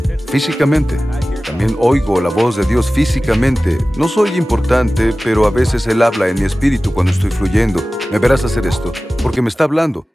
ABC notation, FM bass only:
X:1
M:4/4
L:1/16
Q:"Swing 16ths" 1/4=128
K:Cmix
V:1 name="FM bass" clef=bass
B,,, z4 z B,,,4- B,,, z2 B,, z2 | C,, z4 z C,,4- C,, G,,,3 E,, z | C,, z4 z C,,4- C,, z3 G,,, E,, | _G,,, z4 z G,,,4- G,,, _G,,3 B,,, z |
_G,,, z4 z G,,,4- G,,, z3 _D,, z |]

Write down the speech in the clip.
Físicamente. También oigo la voz de Dios físicamente. No soy importante, pero a veces Él habla en mi espíritu cuando estoy fluyendo. Me verás hacer esto, porque me está hablando.